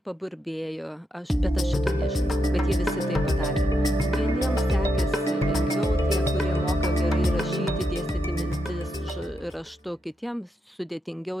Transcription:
1.30 C2 C3 D4 D5, kick, cabasa
1.42 G3 E4
1.58 A#1 C5, cabasa
1.73 C2 A4, darbuka dum, cabasa
1.87 D4 G4, cross-stick, cabasa
1.97 E5
2.02 D5
2.15 C2 D4, kick, cabasa
2.30 A4, darbuka ka, darbuka tek, cabasa
2.44 D4, cabasa
2.59 E4, darbuka ka, darbuka tek
2.72 D4, kick, cabasa
2.87 E4, cross-stick, darbuka ka, cabasa
3.00 C5, cabasa
3.15 G1 A4, darbuka tek, darbuka dum
3.28 C2 G4, kick, cabasa
3.43 D5, cabasa
3.56 C2 D4, kick, cabasa
3.72 A4
3.85 A#1 D4, cabasa
4.00 C2 E4, darbuka dum, cabasa
4.13 D4, cross-stick, cabasa
4.28 E4
4.41 C2 C5, cabasa
4.57 A4, darbuka ka, darbuka tek, cabasa
4.70 G4, kick, cabasa
4.85 D5, darbuka ka
4.98 D4, kick, darbuka ka, cabasa
5.14 A4, cross-stick, darbuka tek, cabasa
5.27 D4, cabasa
5.41 G1 E4, darbuka dum
5.54 C2 D4, darbuka tek, cabasa
5.70 E4, darbuka ka, cabasa
5.83 D2 D3 C5, kick, cabasa
5.99 A4
6.10 C2 A3 G4, cabasa
6.26 D2 F3 D5, darbuka dum, cabasa
6.40 D4, cross-stick, cabasa
6.55 A4
6.68 D2 D4, kick, cabasa
6.83 F4, darbuka ka, darbuka tek, cabasa
6.96 D4, cabasa
7.12 E4, darbuka ka, darbuka tek
7.24 C5, kick, cabasa
7.39 A4, cross-stick, darbuka ka, cabasa
7.52 G4, cabasa
7.67 A1 D5, darbuka tek, darbuka dum
7.81 D2 D4, kick, cabasa
7.96 A4, cabasa
8.09 D2 D4, kick, cabasa
8.24 F4
8.37 C2 D4, cabasa
8.52 D2 E4, darbuka dum, cabasa
8.66 C5, cross-stick, cabasa
8.81 A4
8.94 D2 G4, cabasa
9.08 D5, darbuka ka, darbuka tek, cabasa
9.22 D4, kick, cabasa
9.38 A4, darbuka ka
9.50 D2 A4, kick, darbuka ka, cabasa
9.66 D2 A4, cross-stick, darbuka tek, cabasa
9.79 A3, cabasa
9.94 D4, darbuka dum
10.07 D4, darbuka tek, cabasa
10.22 A4, darbuka ka, cabasa

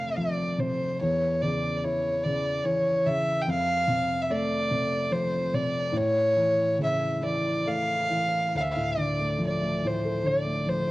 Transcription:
Already playing: F2 C3 A3 F5
0.16 F3 D5
0.58 C3 C5
1.01 E2 C#5
1.42 C#3 D5
1.76 D5
1.84 E4 C#5
2.24 C#3 D5
2.64 E3 C#5
3.06 C#3 E5
3.42 G5
3.47 F2 F5
3.88 C3
4.22 E5
4.30 A3 D5
4.71 C3
5.11 F3 C5
5.54 C3 D5
5.92 A2
5.97 C#5
6.36 E3
6.79 C#3
6.83 E5
7.21 E3 D5
7.66 A3 F5
8.10 E3
8.55 D2 F5
8.60 E5
8.73 A2 F5
8.97 D3 D5
9.19 A3
9.39 F3
9.47 D5
9.61 A3
9.84 A2 C5
10.04 A4
10.24 D3 D5
10.44 A3
10.67 F3 C5
10.87 A3

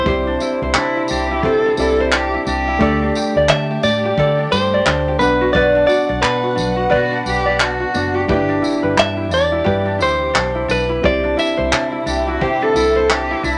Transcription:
Already playing: E4 G4 C5
0.04 C2 D3 C4 E4 G4 C5 D5, kick
0.27 D4
0.40 E4, tambourine
0.62 C2 C5
0.74 C3 D4 E4, clap
0.97 E4
1.08 C2 D4 G4, tambourine
1.31 E4
1.43 C3 G4 A4 C5, kick
1.66 D4
1.77 C2 C4 E4 G4 A4 D5, tambourine
2.00 C5
2.11 D4 G4, clap
2.34 E4
2.46 C2 D4 G4, tambourine
2.68 E4
2.79 D2 A3 D4 G4 A4 D5, kick
3.02 D4
3.15 G4, tambourine
3.36 D2 D5
3.49 D3 D4 E5, clap
3.71 G4
3.83 A2 D4 D5, tambourine
4.05 G4
4.18 D3 A4 D5, kick
4.39 D4
4.52 G2 G4 C5, tambourine
4.74 D5
4.86 D2 D4, clap
5.08 G4
5.19 B1 B2 B3 D4 B4 D5 F#5, tambourine
5.41 F#4
5.53 B1 B4 D5, kick
5.75 D4
5.87 F#4 D5, tambourine
6.09 B1 D5
6.22 B2 D4 B4, clap
6.43 F#4
6.56 B1 D4, tambourine
6.76 F#4
6.90 B2 F#4 B4 D5, kick
7.11 D4
7.26 B1 G4, tambourine
7.46 D5
7.59 D4 F#4, clap
7.80 F#4
7.94 F#1 B3 D4 F#4 D5, tambourine
8.14 F#4 G4
8.28 G1 E3 A3 E4 G4 B4, kick
8.32 D4 D5
8.49 D4
8.62 E4, tambourine
8.83 G1 B4
8.97 G2 D4 E5, clap
9.17 E4
9.31 E2 D4 D5, tambourine
9.52 E4
9.64 G2 G4 B4, kick
9.85 D4
9.99 D2 E4 C5, tambourine
10.34 B1 D4, clap
10.55 E4
10.68 B1 D4 B4, tambourine
10.89 E4
11.02 C2 D3 C4 E4 G4 C5 D5, kick
11.06 D5
11.24 D4
11.37 E4 E5, tambourine
11.57 C2 C5
11.71 C3 D4, clap
11.92 E4
12.06 C2 D4 G4, tambourine
12.27 E4 F#4
12.41 C3 G4 C5, kick
12.62 D4 A4
12.75 C2 E4, tambourine
12.96 C5
13.09 D4 G4, clap
13.31 E4
13.44 C2 D4 E4, tambourine

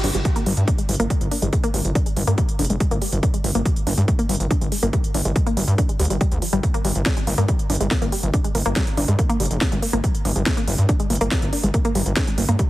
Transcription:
0.04 G1 D4, open hi-hat
0.15 G1 G#3, closed hi-hat
0.25 G#3, kick, closed hi-hat
0.36 A#3, closed hi-hat
0.46 G1 G3, open hi-hat
0.57 G2, closed hi-hat
0.68 D4, kick, closed hi-hat
0.78 G#3, closed hi-hat
0.89 G1 G#3, open hi-hat
0.94 closed hi-hat
1.00 G1 A#3, closed hi-hat
1.10 G3, kick, closed hi-hat
1.21 G1, closed hi-hat
1.31 D4, open hi-hat
1.42 G1 G#3, closed hi-hat
1.53 G#3, kick, closed hi-hat
1.64 A#3, closed hi-hat
1.74 G1 G3, open hi-hat
1.85 G1, closed hi-hat
1.95 D4, kick, closed hi-hat
2.06 G#3, closed hi-hat
2.17 G1 G#3, open hi-hat
2.27 G2 A#3, closed hi-hat
2.38 G3, kick, closed hi-hat
2.49 closed hi-hat
2.59 F1 D4, open hi-hat
2.64 closed hi-hat
2.70 F1 G#3, closed hi-hat
2.80 G#3, kick, closed hi-hat
2.91 G1 A#3, closed hi-hat
3.02 G3, open hi-hat
3.12 G1, closed hi-hat
3.23 D4, kick, closed hi-hat
3.34 G#3, closed hi-hat
3.44 G1 G#3, open hi-hat
3.55 G1 A#3, closed hi-hat
3.65 G3, kick, closed hi-hat
3.76 closed hi-hat
3.87 G1 D4, open hi-hat
3.98 G2 G#3, closed hi-hat
4.08 G#3, kick, closed hi-hat
4.19 A#3, closed hi-hat
4.29 G1 G3, open hi-hat
4.35 closed hi-hat
4.40 G1, closed hi-hat
4.51 D4, kick, closed hi-hat
4.61 G1 G#3, closed hi-hat
4.72 G#3, open hi-hat
4.83 G1 A#3, closed hi-hat
4.93 G3, kick, closed hi-hat
5.04 closed hi-hat
5.14 G1 D4, open hi-hat
5.25 G1 G#3, closed hi-hat
5.36 G#3, kick, closed hi-hat
5.47 A#3, closed hi-hat
5.57 G1 G3, open hi-hat
5.68 G2, closed hi-hat
5.78 D4, kick, closed hi-hat
5.89 G#3, closed hi-hat
5.99 D2 G3, open hi-hat
6.05 closed hi-hat
6.10 G1 G3, closed hi-hat
6.21 G3, kick, closed hi-hat
6.32 D2, closed hi-hat
6.42 F3, open hi-hat
6.53 G1 G3, closed hi-hat
6.63 A#3, kick, closed hi-hat
6.74 A#3, closed hi-hat
6.85 G1 G3, open hi-hat
6.95 G1, closed hi-hat
7.06 D4, kick, snare, closed hi-hat
7.17 G#3, closed hi-hat
7.27 G1 A#3, open hi-hat
7.38 G2 A#3, closed hi-hat
7.48 G3, kick, closed hi-hat
7.59 closed hi-hat
7.70 G1 D4, open hi-hat
7.75 closed hi-hat
7.81 G1 G#3, closed hi-hat
7.91 A#3, kick, snare, closed hi-hat
8.02 G1 A#3, closed hi-hat
8.12 G3, open hi-hat
8.23 G1, closed hi-hat
8.34 D4, kick, closed hi-hat
8.44 G#3, closed hi-hat
8.55 G1 A#3, open hi-hat
8.66 G1 A#3, closed hi-hat
8.76 G3, kick, snare, closed hi-hat
8.87 closed hi-hat
8.97 G1 D4, open hi-hat
9.08 G2 G#3, closed hi-hat
9.19 A#3, kick, closed hi-hat
9.29 A#3, closed hi-hat
9.40 F1 G3, open hi-hat
9.45 closed hi-hat
9.51 F1, closed hi-hat
9.61 D4, kick, snare, closed hi-hat
9.72 G1 G#3, closed hi-hat
9.82 A#3, open hi-hat
9.93 G1 A#3, closed hi-hat
10.04 G3, kick, closed hi-hat
10.15 closed hi-hat
10.25 G1 D4, open hi-hat
10.36 G1 G#3, closed hi-hat
10.46 A#3, kick, snare, closed hi-hat
10.57 A#3, closed hi-hat
10.67 G1 G3, open hi-hat
10.78 G2, closed hi-hat
10.89 D4, kick, closed hi-hat
11.00 G#3, closed hi-hat
11.10 G1 A#3, open hi-hat
11.15 closed hi-hat
11.21 G1 A#3, closed hi-hat
11.31 G3, kick, snare, closed hi-hat
11.42 G1, closed hi-hat
11.53 D4, open hi-hat
11.63 G1 G#3, closed hi-hat
11.74 A#3, kick, closed hi-hat
11.85 A#3, closed hi-hat
11.95 G1 G3, open hi-hat
12.06 G1, closed hi-hat
12.16 D4, kick, snare, closed hi-hat
12.27 G#3, closed hi-hat
12.38 G1 A#3, open hi-hat
12.49 G2 A#3, closed hi-hat
12.59 G3, kick, closed hi-hat

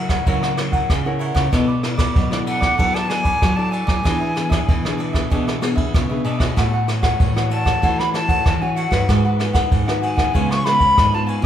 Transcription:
Already playing: C#3 F#3 E4 A#4 C#5
0.09 A#4 C#5 F#5, kick, cross-stick, ride
0.26 C#3 F#3 E4 A#4 C#5 F#5, kick, ride
0.43 A#4 C#5 F#5, cross-stick
0.57 E4 A#4 C#5, muted cavaquinho stroke, cross-stick, ride
0.72 A#4 C#5 F#5, kick, ride
0.90 C#3, kick, cross-stick, ride
1.05 E4 A#4 C#5 F#5
1.19 E4 A#4 C#5 F#5, ride
1.35 C#3 A#4 C#5 F#5, kick, cross-stick, ride
1.52 B2 B3 D4 E4 A4 B4 D5, kick, cross-stick, ride
1.68 A4 B4 D5
1.83 E4 A4 D5, muted cavaquinho stroke, cross-stick, ride
1.97 A4 B4 D5, kick, cross-stick, ride
2.15 B2 F#3, kick, ride
2.31 E4 A4 B4 D5, cross-stick
2.46 D4 A4 B4 D5 F#5, ride
2.61 A4 B4 D5, kick, cross-stick, ride
2.78 F#3 B3 D4 E4 A4 B4 D5, kick, ride
2.94 A4 B4 D5 A5, cross-stick
3.09 E4 A4 D5 G#5, muted cavaquinho stroke, cross-stick, ride
3.23 A4 B4 D5, kick, ride
3.42 F#3, kick, cross-stick, ride
3.56 E4 A4 B4 D5 A5
3.71 D4 A4 B4 D5 G#5, ride
3.87 F#3 A4 B4 D5, kick, cross-stick, ride
4.03 E3 B3 D4 G#4 B4 E5, kick, cross-stick, ride
4.20 G#4 B4 E5
4.35 B3 D4 G#4, muted cavaquinho stroke, cross-stick, ride
4.50 G#4 B4 E5, kick, cross-stick, ride
4.69 B2 E3, kick, ride
4.83 B3 D4 G#4 B4 E5, cross-stick
4.98 D4 G#4 B4 E5, ride
5.13 G#4 B4 E5, kick, cross-stick, ride
5.30 B2 E3 B3 D4 G#4 B4 E5, kick, ride
5.47 G#4 B4 E5, cross-stick
5.61 B3 D4 G#4, muted cavaquinho stroke, cross-stick, ride
5.76 G#4 B4 E5, kick, ride
5.94 B2 C#3, kick, cross-stick, ride
6.10 B3 D4 G#4 B4 E5
6.24 B2 D4 G#4 B4 E5, ride
6.39 E4 F#4 G#4 B4 C#5 E5, kick, cross-stick, ride
6.57 A2 A3 F#4 A4 C#5 F#5, kick, cross-stick, ride
6.73 A4 C#5 F#5
6.87 E4 F#4 C#5, muted cavaquinho stroke, cross-stick, ride
7.02 A4 C#5 F#5, kick, cross-stick, ride
7.20 A2 E3, kick, ride
7.36 E4 F#4 A4 C#5 F#5, cross-stick
7.50 F#4 A4 C#5 F#5 A5, ride
7.65 A4 C#5 F#5, kick, cross-stick, ride
7.82 E3 A3 E4 F#4 A4 C#5 F#5, kick, ride
7.98 A4 C#5 F#5 B5, cross-stick
8.13 E4 F#4 C#5 A5, muted cavaquinho stroke, cross-stick, ride
8.28 A4 C#5 F#5, kick, ride
8.46 E3, kick, cross-stick, ride
8.61 E4 F#4 A4 C#5 F#5 G#5
8.76 F#4 A4 C#5 F#5, ride
8.91 G2 D#4 F#4 A4 B4 C#5 F#5, kick, cross-stick, ride
9.08 G#2 G#3 F#4 G#4 B4 F#5, kick, cross-stick, ride
9.25 G#4 B4 F#5
9.39 D#4 F#4 B4, muted cavaquinho stroke, cross-stick, ride
9.53 G#4 B4 F#5, kick, cross-stick, ride
9.71 G#2 D#3, kick, ride
9.87 D#4 F#4 G#4 B4 F#5, cross-stick
10.01 F#4 G#4 B4 F#5 G#5, ride
10.16 G#4 B4 F#5, kick, cross-stick, ride
10.34 C#3 G#3 B3 F4 B4 C#5 F5, kick, ride
10.50 B4 C#5 F5 C#6, cross-stick
10.64 G#3 B3 F4 B5, muted cavaquinho stroke, cross-stick, ride
10.79 B4 C#5 F5, kick, ride
10.98 G#2, kick, cross-stick, ride
11.12 G#3 B3 F4 B4 C#5 F5 A5
11.26 F4 B4 C#5 F5 G#5, ride
11.42 C#3 F5

